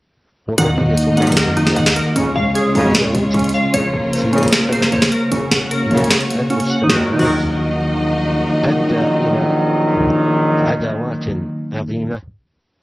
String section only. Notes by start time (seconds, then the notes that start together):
0.58 A#3 D#4 F#4 D#5
2.16 G#3 C#4 F4 C#5
3.74 A#3 A#4
5.32 F#4 C#5
6.90 A#3 D#4 F#4 D#5